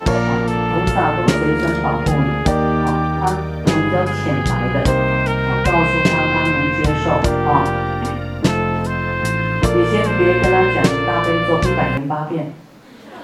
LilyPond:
<<
  \new Staff \with { instrumentName = "Trumpet" } { \time 6/8 \key bes \major \tempo 4. = 50 bes'8 a'4 bes'4 aes'8 | g'4 r8 aes'8 aes'4 | c''8 bes'8 c''4. a'8 | g'4 r8 a'8 c''4 |
d''8 c''4 d''4 c''8 | }
  \new Staff \with { instrumentName = "Grand piano" } { \time 6/8 \key bes \major <bes f' des'' d'' a''>4 r8 <bes f' aes' des'' d''>4 r8 | <bes ees' g' d''>4 r8 <g aes f' b'>4 r8 | <bes ees' g' c''>4 r8 <bes f' g' ees''>4 r8 | <bes d' f' d''>4 r8 <aes a ees' f' c''>4 r8 |
<bes f' a' d''>4 r8 <bes f' a' d''>4 r8 | }
  \new Staff \with { instrumentName = "Grand piano" } { \clef bass \time 6/8 \key bes \major bes,4. d4. | ees4. g,4. | c4. r4. | r2. |
bes,4. r4. | }
  \new Staff \with { instrumentName = "Tonewheel organ" } { \time 6/8 \key bes \major <f bes d' f' aes'>4. <f bes d' aes'>4. | <ees bes ges' g' d''>4. <f b aes' g''>4. | <ees bes c' g'>4. <f bes ees' ges' g'>4. | <f bes d' bes'>4. <f c' ees' a'>4. |
<f bes d' a'>2. | }
  \new Staff \with { instrumentName = "Fingered electric bass" } { \clef bass \time 6/8 \key bes \major bes,,4. d,4 d,8 | ees,4. g,,4 b,,8 | c,4. f,,4 e,,8 | f,,4. f,,4 a,,8 |
bes,,2~ bes,,8 ces,8 | }
  \new DrumStaff \with { instrumentName = "Drums" } \drummode { \time 6/8 <cymc bd>8 hh8 <hh bd>8 <hh sn>8 hh8 <hh bd>8 | <hh bd>8 hh8 hh8 <hh sn>8 hh8 <hh bd>8 | <hh bd>8 hh8 <hh bd>8 <hh sn>8 hh8 <hh bd>8 | <hh bd>8 hh8 hh8 <hh sn>8 hh8 hh8 |
<hh bd>8 hh8 <hh bd>8 <hh sn>8 hh8 <hh bd>8 | }
>>